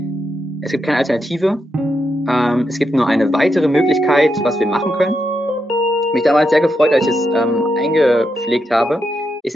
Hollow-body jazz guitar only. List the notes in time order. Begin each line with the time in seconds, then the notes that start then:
Already playing: D#3 G3 C#4 F4
1.74 D#3 C#4
3.07 C#4
4.37 G#3 F#4
7.02 G#3 C4 F#4 A#4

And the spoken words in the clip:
Es gibt keine Alternative. Ähm, es gibt nur eine weitere Möglichkeit, was wir machen können. Mich damals sehr gefreut, als ich es ähm, eingepflegt habe, ist